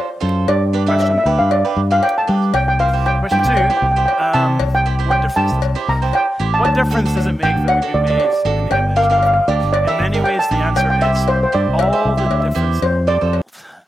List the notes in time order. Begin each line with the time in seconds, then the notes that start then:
Already playing: C5
0.21 F#2 F4 A4 C5
0.48 G2 D5, cowbell
0.73 D4 G4 B4
0.86 D4 G4 B4 E5
0.96 E5, cowbell
1.02 E5
1.11 E5
1.18 E5
1.24 D2 D4 G4 B4 E5
1.39 G2 F5
1.51 D5, cowbell
1.64 D4 G4 B4
1.76 G2
1.90 D4 G4 B4 F5
2.03 G5, cowbell
2.18 A5
2.27 G3 D4 G4 B4
2.54 C2 G5, cowbell
2.68 G5
2.79 E4 G4 C5 F5
2.93 E4 G4 C5
3.06 G5, cowbell
3.31 G2 E4 G4 C5 G5
3.40 G5
3.45 C2 G5
3.54 G5, cowbell
3.61 G5
3.70 E4 G4 C5 G5
3.77 G5
3.82 C2 G5
3.91 G5
3.96 E4 G4 C5 G5
4.06 G5, cowbell
4.13 G5
4.21 G5
4.33 C3 E4 G4 C5 A5
4.59 C2, cowbell
4.75 G5
4.86 E4 G4 C5
4.99 E4 G4 C5
5.10 G5, cowbell
5.36 G2 E4 G4 C5 A5
5.51 C2
5.62 cowbell
5.75 E4 G4 C5
5.88 C2 A#5
6.02 E4 G4 C5
6.13 G5, cowbell
6.40 A1 E4 G4 C5
6.54 A5
6.65 D2 A5, cowbell
6.91 D4 F#4 A4
7.05 D4 F#4 A4
7.17 cowbell
7.43 A1 D4 F#4 A4 G5
7.57 D2
7.68 F#5, cowbell
7.82 D4 F#4 A4
7.94 D2 D5
8.02 D5
8.07 D4 F#4 A4 D5
8.18 D5, cowbell
8.25 D5
8.33 D5
8.45 G#1 D4 F#4 A4
8.71 G1 G5, cowbell
8.96 D4 G4 A#4 F5
9.04 F5
9.10 D4 G4 A#4 F5
9.18 F5
9.23 F5, cowbell
9.34 F5
9.48 D2 D4 G4 A#4 D5
9.63 G1
9.73 D5, cowbell
9.87 D4 G4 A#4 E5
10.00 G1
10.14 D4 G4 A#4
10.24 G5, cowbell
10.39 A5
10.51 A#1 D4 G4 A#4
10.76 C2 G5, cowbell
10.90 G5
11.01 E4 G4 C5 E5
11.15 E4 G4 C5
11.28 C5, cowbell
11.43 C5
11.52 G2 E4 G4 C5 D5
11.67 C2
11.79 E5, cowbell
11.88 E5
11.93 E4 G4 C5 E5
12.02 C2 E5
12.09 E5
12.17 E4 G4 C5 E5
12.27 D2 E5
12.31 E5, cowbell
12.40 E5
12.55 E2 E4 G4 C5
12.82 F2 C5, cowbell
13.07 F4 A4 C5 D5
13.21 F2 F4 A4 C5
13.33 cowbell